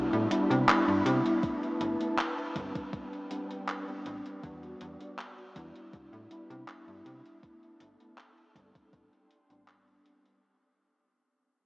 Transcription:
Already playing: tine electric piano G3 B3 D4 E4, string machine E4 B5
0.13 fm bass A2, closed hi-hat
0.30 tine electric piano G3 B3 D4 E4, closed hi-hat
0.50 fm bass C3, closed hi-hat
0.69 clap, closed hi-hat
0.87 fm bass G2, tine electric piano G3 B3 D4 E4, closed hi-hat
1.05 fm bass C3, closed hi-hat
1.26 closed hi-hat
1.43 tine electric piano A3 B3 D4 E4, string machine B4 A5, kick, closed hi-hat
1.63 closed hi-hat
1.81 fm bass G1, closed hi-hat
1.99 tine electric piano A3 B3 D4 E4, closed hi-hat
2.18 clap, closed hi-hat
2.38 closed hi-hat
2.55 fm bass G1, tine electric piano G3 B3 C4 D4, kick, closed hi-hat
2.76 kick, closed hi-hat
2.93 string machine D4 G5, kick, closed hi-hat
3.13 closed hi-hat
3.30 tine electric piano G3 B3 C4 D4, closed hi-hat
3.51 closed hi-hat
3.68 clap, closed hi-hat
3.87 tine electric piano G3 B3 C4 D4, closed hi-hat
4.06 fm bass A1, closed hi-hat
4.26 closed hi-hat
4.43 fm bass E2, tine electric piano G3 B3 D4 F#4, string machine F#4 D5, kick, closed hi-hat
4.63 closed hi-hat
4.81 fm bass E2, closed hi-hat
5.00 tine electric piano G3 B3 D4 F#4, closed hi-hat
5.19 clap, closed hi-hat
5.38 closed hi-hat
5.55 fm bass E2, tine electric piano G3 B3 D4 E4, kick, closed hi-hat
5.76 closed hi-hat
5.93 fm bass C2, string machine E4 B5, kick, closed hi-hat
6.13 fm bass A2, closed hi-hat
6.30 tine electric piano G3 B3 D4 E4, closed hi-hat
6.50 fm bass C3, closed hi-hat
6.68 clap, closed hi-hat
6.87 fm bass G2, tine electric piano G3 B3 D4 E4, closed hi-hat
7.06 fm bass C3, closed hi-hat
7.26 closed hi-hat
7.42 tine electric piano A3 B3 D4 E4, string machine A4 A5, kick, closed hi-hat
7.63 closed hi-hat
7.80 fm bass G1, closed hi-hat
7.99 tine electric piano A3 B3 D4 E4, closed hi-hat
8.18 clap, closed hi-hat
8.38 closed hi-hat
8.55 fm bass G1, tine electric piano G3 B3 C4 D4, kick, closed hi-hat
8.75 kick, closed hi-hat
8.93 fm bass A1, string machine D4 G5 C6, kick, closed hi-hat
9.13 closed hi-hat
9.31 closed hi-hat
9.49 fm bass A1, tine electric piano G3 B3 C4 D4, closed hi-hat
9.68 clap, closed hi-hat
9.88 closed hi-hat
10.05 tine electric piano G3 B3 C4 D4, closed hi-hat
10.26 closed hi-hat

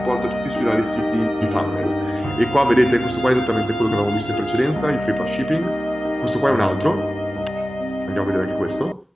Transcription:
Already playing: grand piano C2, harmonium A#3 G4 D#5, violin D#5
0.14 grand piano A#3
0.56 grand piano D#4 G4
0.98 grand piano D#4 G4
1.40 grand piano G2
1.83 grand piano D#4 G4
2.23 grand piano D2, harmonium G#3 F4 C5, violin F5
2.66 grand piano C4
3.07 grand piano F4 G#4
3.49 grand piano F4 G#4
3.90 grand piano D3
4.33 grand piano F4 G#4
4.76 grand piano C2, harmonium A#3 D#4, violin D#5
5.18 grand piano A#3
5.62 grand piano D#4 G4
6.05 grand piano D#4 G4
6.48 grand piano G2
6.91 grand piano D#4 G4
7.36 grand piano C2, harmonium G3 C5
7.80 grand piano C4
8.25 grand piano D#4 G4
8.70 grand piano D#4 G4

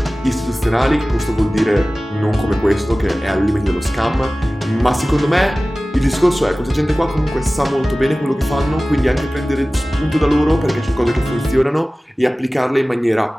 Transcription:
Already playing: 808-style bass A1, synth keys C#3 A3 E4, guzheng C#4 G#4 C#5 G#5
0.05 guzheng A3 A4, snare, closed hi-hat
0.24 synth keys C#3 A3 E4, closed hi-hat
0.43 closed hi-hat
0.62 808-style bass A2, guzheng G#4 G#5, kick, closed hi-hat
0.81 808-style bass A1, guzheng A3 A4, kick, closed hi-hat
1.01 guzheng G#4 G#5
1.10 808-style bass A1, kick
1.19 guzheng A3 A4, closed hi-hat
1.37 808-style bass G#1, synth keys C#3 A3 E4, kick, closed hi-hat
1.57 guzheng C#4 C#5, snare, closed hi-hat
1.76 808-style bass A1, synth keys C#3 A3 E4, guzheng E4 E5, kick
1.95 guzheng C#4 C#5
2.14 synth keys C#3 A3 E4
2.33 808-style bass C#2, synth keys C#3 G#3 E4, guzheng C#4 C#5, kick, closed hi-hat
2.52 808-style bass C#2, guzheng A3 A4, kick
2.71 guzheng G#4 G#5, closed hi-hat
2.89 808-style bass C#2, synth keys C#3 G#3 E4, kick, closed hi-hat
3.00 kick
3.09 guzheng C#4 C#5, snare, closed hi-hat
3.27 synth keys C#3 G#3 E4, closed hi-hat
3.47 closed hi-hat
3.66 808-style bass C#2, guzheng C4 C5, kick, closed hi-hat
3.85 808-style bass C#2, guzheng C#4 C#5, kick, closed hi-hat
4.04 808-style bass E3, guzheng C4 C5
4.14 808-style bass C#2, kick
4.23 guzheng C#4 C#5, closed hi-hat
4.41 808-style bass G#2, synth keys C#3 G#3 E4, kick, closed hi-hat
4.61 guzheng C#4 C#5, snare, closed hi-hat
4.79 808-style bass C#2, synth keys C#3 G#3 E4, kick
4.99 808-style bass C#3, guzheng C4 C5, closed hi-hat
5.05 808-style bass C#3, kick, closed hi-hat
5.12 closed hi-hat
5.17 synth keys C#3 G#3 C4, guzheng C#4 C#5, snare, open hi-hat
5.36 808-style bass F#1, synth keys F#3 A3 G#4, guzheng A3 A4, kick, closed hi-hat
5.56 808-style bass F#1, guzheng A3 A4, kick
5.75 guzheng G#4 G#5, closed hi-hat
5.93 808-style bass F#1, synth keys F#3 A3 A4, kick, closed hi-hat
6.03 kick
6.13 guzheng A3 A4, snare, closed hi-hat
6.31 synth keys F#3 A3 A4, closed hi-hat
6.51 closed hi-hat
6.70 808-style bass F#2, guzheng G#4 G#5, kick, closed hi-hat
6.89 808-style bass F#1, guzheng A3 A4, kick, closed hi-hat
7.08 guzheng G#4 G#5
7.17 808-style bass F#1, kick
7.27 guzheng A3 A4, closed hi-hat
7.45 808-style bass E1, synth keys F#3 A3 G#4, kick, closed hi-hat
7.65 guzheng C#4 C#5, snare, closed hi-hat
7.83 808-style bass F#1, synth keys F#3 A3 G#4, guzheng D#4 D#5, kick
8.03 guzheng C#4 C#5
8.21 synth keys F#3 A3 G#4
8.40 808-style bass C#2, synth keys C#3 G#3 E4, guzheng C#4 C#5, kick, crash
8.60 808-style bass C#2, guzheng A3 A4, kick, closed hi-hat
8.79 guzheng G#4 G#5, closed hi-hat
8.97 808-style bass C#2, synth keys C#3 G#3 E4, kick, closed hi-hat
9.07 kick
9.17 guzheng C#4 C#5, snare
9.35 synth keys C#3 G#3 D#4, closed hi-hat
9.55 closed hi-hat
9.74 808-style bass C#2, guzheng C4 C5, kick, closed hi-hat
9.93 808-style bass C#2, guzheng C#4 C#5, kick, closed hi-hat
10.12 808-style bass E3, guzheng C4 C5, closed hi-hat
10.21 808-style bass C#2, kick
10.31 guzheng C#4 C#5, closed hi-hat
10.49 808-style bass G#2, synth keys C#3 G#3 E4, kick, closed hi-hat
10.68 guzheng C#4 C#5, snare
10.87 808-style bass C#2, synth keys C#3 G#3 E4, kick, closed hi-hat
11.07 808-style bass C#3, guzheng C4 C5, closed hi-hat
11.16 808-style bass C#3, kick
11.25 synth keys C#3 G#3 E4, guzheng C#4 C#5, closed hi-hat
11.32 closed hi-hat
11.38 closed hi-hat
11.44 808-style bass A1, synth keys C#3 A3 E4, guzheng A3 A4, kick, closed hi-hat

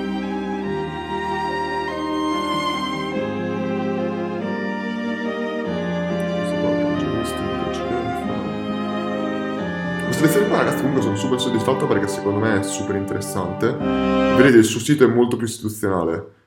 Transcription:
Already playing: grand piano C2 G2 G3 G4 C5, viola C4, violin D#4 G5, cello G4
0.05 grand piano G2
0.23 grand piano G3, violin G#5
0.45 grand piano G2
0.63 grand piano D#2, viola F4, violin G4 A#5
0.87 grand piano D#3
1.06 grand piano G3, violin G4
1.28 grand piano G4
1.47 violin D4, grand piano C5
1.71 grand piano G4
1.88 cello D#4, violin D#4 C6, viola D#4, grand piano C5
2.11 grand piano G4
2.31 grand piano G3, viola D4, cello F4
2.54 grand piano D#3
2.74 grand piano G3, viola C4, cello G4
2.95 grand piano D#3
3.14 grand piano G#2, violin F4 C5, cello G#4
3.37 grand piano F3
3.56 grand piano G#3, violin G4, cello G4
3.79 grand piano F4
3.98 cello F4, violin G#4, grand piano C5
4.20 grand piano F4
4.41 grand piano G2, viola A#3, violin A#4 D5, cello A#4
4.63 grand piano G3
4.83 grand piano A#3
5.06 grand piano D#4
5.25 grand piano G4, violin D#5
5.46 grand piano D#4
5.66 grand piano F2, viola D4, violin F4 D5, cello G#4
5.88 grand piano F3
6.09 grand piano G#3, viola F4, cello G4
6.31 grand piano D4
6.52 viola D4, cello F4, grand piano G#4
6.74 grand piano D4
6.94 grand piano D#2, viola C4, violin G4 D#5
7.18 grand piano D#3
7.39 grand piano G3
7.59 grand piano C4
7.80 grand piano C5, violin F5
8.01 grand piano C4
8.24 grand piano G#2, viola C4, cello D#4, violin G#4 D#5
8.46 grand piano D#3
8.68 grand piano G#3, cello F4, violin G#4
8.93 grand piano C4
9.14 violin D#4, cello G4, grand piano C5
9.38 grand piano C4
9.58 grand piano F2, viola D4, violin F4 D5, cello G#4
9.84 grand piano C3
10.05 grand piano G#3, cello A#4
10.27 grand piano D4
10.51 cello G#4, grand piano C5
10.74 grand piano D4
10.98 grand piano G2, viola D4, cello G4, violin G4 B4
11.22 grand piano D3
11.46 grand piano G3
11.69 grand piano D4
11.92 grand piano B4
12.15 grand piano D4
12.40 grand piano B4
12.86 grand piano G3
13.09 grand piano D3
13.33 grand piano G3
13.58 grand piano D3
13.78 grand piano C2, cello C4, viola C4, violin C5 D#5
14.04 grand piano G2
14.25 grand piano G3

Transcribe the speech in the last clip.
Questo qua l'abbiamo già visto in precedenza. Queste lezioni qua, ragazzi, comunque sono super soddisfatto perché secondo me è super interessante. Vedete, il suo sito è molto più istituzionale.